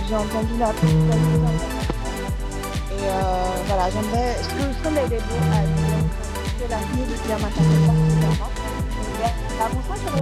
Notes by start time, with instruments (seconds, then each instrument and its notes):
Already playing: analog synth pad G3 A4 D5 A5
0.07 detuned saw bass D2, supersaw synth G3 A3 D4 G4 B4, digital synth lead B5, closed hi-hat, shaker
0.19 detuned saw bass D2, supersaw synth G3 A3 D4 G4 B4, digital synth lead B5, open hi-hat
0.31 detuned saw bass D2, supersaw synth G3 A3 D4 G4 B4, digital synth lead B5, closed hi-hat, shaker
0.42 detuned saw bass A1, supersaw synth A3 C4 E4 G4 A4, analog synth pad C4 G4 E5, digital synth lead A5, kick, closed hi-hat, shaker
0.54 closed hi-hat, shaker
0.65 open hi-hat
0.77 detuned saw bass A1, supersaw synth A3 C4 E4 G4 B4, digital synth lead B5, finger snap, closed hi-hat, shaker
0.88 kick, clap, closed hi-hat, shaker
1.00 closed hi-hat, shaker
1.12 detuned saw bass A1, supersaw synth A3 C4 E4 G4 B4, digital synth lead B5, finger snap, open hi-hat
1.24 closed hi-hat, shaker
1.35 kick, closed hi-hat, shaker
1.47 detuned saw bass A1, supersaw synth A3 C4 E4 G4 B4, digital synth lead B5, clap, closed hi-hat, shaker
1.58 open hi-hat
1.70 detuned saw bass A1, supersaw synth A3 C4 E4 G4 A4, digital synth lead A5, closed hi-hat, shaker
1.81 detuned saw bass A2, supersaw synth A3 C4 E4 G4 A4, digital synth lead A5, kick, clap, closed hi-hat, shaker
1.93 closed hi-hat, shaker
2.05 detuned saw bass G1, supersaw synth G3 B3 D4 G4 B4, digital synth lead B5, open hi-hat
2.17 closed hi-hat, shaker
2.28 analog synth pad B4 D5 B5, kick, closed hi-hat, shaker
2.40 closed hi-hat, shaker
2.52 open hi-hat
2.63 detuned saw bass G1, supersaw synth G3 B3 D4 G4 D5, digital synth lead D6, finger snap, closed hi-hat, shaker
2.75 kick, clap, closed hi-hat, shaker
2.86 closed hi-hat, shaker
2.98 detuned saw bass G1, supersaw synth G3 B3 D4 G4 A4, digital synth lead A5, open hi-hat
3.10 closed hi-hat, shaker
3.21 detuned saw bass G1, supersaw synth G3 B3 D4 G4 B4, digital synth lead B5, kick, closed hi-hat, shaker
3.33 closed hi-hat, shaker
3.45 open hi-hat
3.56 closed hi-hat, shaker
3.68 kick, clap, closed hi-hat, shaker
3.79 detuned saw bass G2, supersaw synth G3 B3 D4 G4 B4, digital synth lead B5, closed hi-hat, shaker
3.91 open hi-hat
4.03 detuned saw bass G1, supersaw synth G3 B3 D4 G4 B4, digital synth lead B5, closed hi-hat, shaker
4.14 detuned saw bass E2, analog synth pad G3 E5 B5, supersaw synth G3 B3 E4 F#4 G4, digital synth lead G5, kick, closed hi-hat, shaker
4.26 closed hi-hat, shaker
4.37 open hi-hat
4.49 detuned saw bass E2, supersaw synth G3 B3 E4 F#4 G4, digital synth lead G5, finger snap, closed hi-hat, shaker
4.61 kick, clap, closed hi-hat, shaker
4.72 closed hi-hat, shaker
4.84 detuned saw bass E2, supersaw synth G3 B3 E4 F#4 G4, digital synth lead G5, finger snap, open hi-hat
4.96 closed hi-hat, shaker
5.07 kick, closed hi-hat, shaker
5.19 detuned saw bass E2, supersaw synth G3 B3 E4 F#4 G4, digital synth lead G5, clap, closed hi-hat, shaker
5.30 open hi-hat
5.42 detuned saw bass E2, supersaw synth G3 B3 E4 F#4 G4, digital synth lead G5, closed hi-hat, shaker
5.54 detuned saw bass E2, supersaw synth G3 B3 E4 F#4 G4, digital synth lead G5, kick, clap, closed hi-hat, shaker
5.65 closed hi-hat, shaker
5.77 detuned saw bass D2, supersaw synth G3 A3 D4 G4 A4, digital synth lead A5, open hi-hat
5.89 closed hi-hat, shaker
6.00 analog synth pad A4 D5 A5, kick, closed hi-hat, shaker
6.12 closed hi-hat, shaker
6.24 open hi-hat
6.35 detuned saw bass D2, supersaw synth G3 A3 D4 G4 B4, digital synth lead B5, finger snap, closed hi-hat, shaker
6.47 kick, clap, closed hi-hat, shaker
6.58 closed hi-hat, shaker
6.70 detuned saw bass D2, supersaw synth G3 A3 D4 G4 A4, digital synth lead A5, open hi-hat
6.82 closed hi-hat, shaker
6.93 detuned saw bass D2, supersaw synth G3 A3 D4 G4 A4, digital synth lead A5, kick, snare, closed hi-hat, reverse cymbal, shaker
7.05 snare, closed hi-hat, shaker
7.17 open hi-hat
7.24 snare, closed hi-hat
7.28 shaker
7.40 detuned saw bass D2, supersaw synth G3 A3 D4 G4 A4, digital synth lead A5, kick, snare, clap, closed hi-hat, shaker
7.51 detuned saw bass D2, supersaw synth G3 A3 D4 G4 B4, digital synth lead B5, snare, closed hi-hat, shaker
7.63 detuned saw bass D2, supersaw synth G3 A3 D4 G4 B4, digital synth lead B5, open hi-hat
7.71 detuned saw bass D2, supersaw synth G3 A3 D4 G4 B4, digital synth lead B5, snare, closed hi-hat
7.75 shaker
7.86 detuned saw bass A1, analog synth pad G3 C4 E5, supersaw synth A3 C4 E4 G4 A4, digital synth lead A5, kick, closed hi-hat, crash, shaker
7.98 closed hi-hat, shaker
8.10 open hi-hat
8.21 detuned saw bass A1, supersaw synth A3 C4 E4 G4 B4, digital synth lead B5, finger snap, closed hi-hat, shaker
8.33 kick, clap, closed hi-hat, shaker
8.45 closed hi-hat, shaker
8.56 detuned saw bass A1, supersaw synth A3 C4 E4 G4 B4, digital synth lead B5, finger snap, open hi-hat
8.68 closed hi-hat, shaker
8.79 kick, closed hi-hat, shaker
8.91 detuned saw bass A1, supersaw synth A3 C4 E4 G4 B4, digital synth lead B5, clap, closed hi-hat, shaker
9.03 open hi-hat
9.14 detuned saw bass A1, supersaw synth A3 C4 E4 G4 A4, digital synth lead A5, closed hi-hat, shaker
9.26 detuned saw bass A2, supersaw synth A3 C4 E4 G4 A4, digital synth lead A5, kick, clap, closed hi-hat, shaker
9.38 closed hi-hat, shaker
9.49 detuned saw bass G1, supersaw synth G3 B3 D4 G4 B4, digital synth lead B5, open hi-hat
9.61 closed hi-hat, shaker
9.72 analog synth pad B4 D5 B5, kick, closed hi-hat, shaker
9.84 closed hi-hat, shaker
9.96 open hi-hat
10.07 detuned saw bass G1, supersaw synth G3 B3 D4 G4 D5, digital synth lead D6, finger snap, closed hi-hat, shaker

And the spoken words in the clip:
j'ai entendu là quelques interventions. Et euh, voilà, j'aimerais. Ce que ce a en train, ce qu'elle a fini de dire m'interpelle particulièrement. Mhm. Et avant ça, j'aimerais